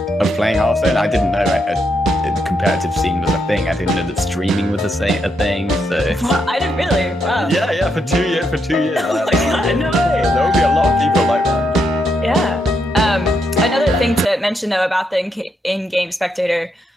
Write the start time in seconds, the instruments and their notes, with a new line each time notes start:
Already playing: upright piano D#3 D#4 A#4 G5
0.07 fingered electric bass F2, vibraphone D5
0.23 upright piano D#4 A#4 D5, snare, closed hi-hat, tambourine
0.52 fingered electric bass D#2, upright piano D#4 A#4 A#5, vibraphone D#5, kick, closed hi-hat
0.56 tambourine
0.83 fingered electric bass D#3, upright piano D#4 A#4 D5, kick, snare, closed hi-hat, tambourine
1.13 fingered electric bass A#1, upright piano D#4 A#4 D5, vibraphone F5, kick, closed hi-hat, tambourine
1.45 fingered electric bass D2, upright piano D#4 A#4 G5, snare, closed hi-hat, tambourine
1.73 fingered electric bass C#2, upright piano D#4 A#4 G5, vibraphone G5, closed hi-hat, tambourine
1.91 fingered electric bass D2
2.05 fingered electric bass D#2, upright piano D#3 D#4 A#4 A5, kick, snare, closed hi-hat, tambourine
2.35 upright piano D#4 A#4 G5, closed hi-hat, tambourine
2.51 fingered electric bass F2
2.65 upright piano D#4 A#4 A5, snare, closed hi-hat, tambourine
2.96 fingered electric bass D#2, upright piano D#4 A#4 G5, kick, closed hi-hat, tambourine
3.26 fingered electric bass D#3, upright piano D#4 A#4 A5, kick, snare, closed hi-hat, tambourine
3.56 fingered electric bass A#1, upright piano D#4 A#4 C5, kick, closed hi-hat, tambourine
3.72 closed hi-hat
3.86 upright piano D#4 A#4 G5, snare, closed hi-hat, tambourine
4.16 fingered electric bass F2, upright piano C4 A4 F5, kick, closed hi-hat, tambourine
4.48 baritone saxophone F2, snare, closed hi-hat, tambourine
4.77 upright piano C4 A4 D#5, closed hi-hat, tambourine
4.93 fingered electric bass D#2
5.08 upright piano C4 A4 F5, snare, closed hi-hat, tambourine
5.39 fingered electric bass F2, upright piano C4 A4 F5, kick, snare, closed hi-hat, tambourine
5.68 fingered electric bass F3, upright piano C4 A4 D5, kick, snare, closed hi-hat, tambourine
5.99 fingered electric bass C2, upright piano C4 A4 C5, kick, closed hi-hat, tambourine
6.28 fingered electric bass D#2, upright piano C4 A4 F5, snare, closed hi-hat, tambourine
6.60 fingered electric bass D#2, baritone saxophone D#2, upright piano C4 A4 F5, closed hi-hat, tambourine
6.75 fingered electric bass E2
6.90 baritone saxophone F2, fingered electric bass F2, upright piano C4 A4 F5, kick, snare, closed hi-hat, tambourine
7.20 upright piano C4 A4 F5, closed hi-hat, tambourine
7.36 fingered electric bass G2
7.50 upright piano C4 A4 C5, snare, closed hi-hat, tambourine
7.81 fingered electric bass A2, upright piano C4 A4 F5, kick, closed hi-hat, tambourine
8.11 baritone saxophone A2, fingered electric bass F3, upright piano C4 A4 F5, kick, snare, closed hi-hat, tambourine
8.41 fingered electric bass C2, upright piano C4 A4 F5, closed hi-hat, tambourine
8.57 closed hi-hat
8.72 upright piano C4 A4 D#5
9.02 upright piano C4 A4 D#5
9.32 baritone saxophone D#2, fingered electric bass D#2, upright piano D#3 A#3 G4 D#5, kick, snare, closed hi-hat, tambourine
9.63 fingered electric bass A#1, upright piano A#3 G4 C5, closed hi-hat, tambourine
9.92 fingered electric bass C2, upright piano A#3 G4 D#5, vibraphone F5, glockenspiel F6, snare, closed hi-hat, tambourine
10.23 fingered electric bass D#2, upright piano A#3 G4 D#5, vibraphone G5, glockenspiel G6, kick, closed hi-hat, tambourine
10.54 fingered electric bass D#2, upright piano A#3 G4 D#5, vibraphone G5, glockenspiel G6, kick, snare, closed hi-hat, tambourine
10.83 fingered electric bass G2, upright piano A#3 G4 D#5, kick, closed hi-hat, tambourine
10.99 closed hi-hat
11.13 fingered electric bass F2, baritone saxophone G2, upright piano A#3 G4 D#5, snare, closed hi-hat, tambourine
11.44 fingered electric bass C#2, baritone saxophone F2, upright piano A#3 G4 D#5, vibraphone D#5, glockenspiel D#6, closed hi-hat, tambourine
11.61 fingered electric bass D2
11.74 fingered electric bass D#2, baritone saxophone D#2, upright piano D#3 A#3 G4 D#5, kick, snare, closed hi-hat, tambourine
12.05 fingered electric bass D#2, upright piano A#3 G4 D#5, closed hi-hat, tambourine
12.35 upright piano A#3 G4 A4, snare, closed hi-hat, tambourine
12.65 fingered electric bass D2, upright piano A#3 G4 D#5, kick, closed hi-hat, tambourine
12.95 fingered electric bass D#2, upright piano A#3 G4 D#5, kick, snare, closed hi-hat, tambourine
13.25 fingered electric bass D#2, upright piano A#3 G4 D#5, kick, closed hi-hat, tambourine
13.42 closed hi-hat
13.56 baritone saxophone G2, upright piano A#3 G4 D#5, snare, closed hi-hat, tambourine
13.86 fingered electric bass F2, baritone saxophone F2, upright piano C4 A4 D#5, kick, tambourine, crash
13.94 upright piano F5
14.01 fingered electric bass E2
14.16 fingered electric bass F2, baritone saxophone F2, snare, closed hi-hat, tambourine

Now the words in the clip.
of playing Hearthstone, I didn't know uh the competitive scene was a thing. I didn't know that streaming was a, sa- a thing. So I didn't really. Wow. yeah, yeah, for two years, for two years, I Oh my God, no way. There will be a lot of people like that. Yeah. Um, another thing to mention though about the in- in-game spectator